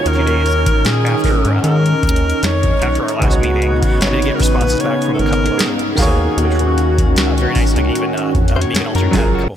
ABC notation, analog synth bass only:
X:1
M:4/4
L:1/16
Q:"Swing 16ths" 1/4=76
K:Ebm
V:1 name="Analog synth bass" clef=bass
E,,4 B,,2 z A,, E,2 E,,2 F,,2 C,, z | D,,4 A,,,2 z B,,, z2 A,,,2 z2 E,,2 | E,,4 D,,2 z D,, z2 F,,2 G,, G,, G,,,2 |]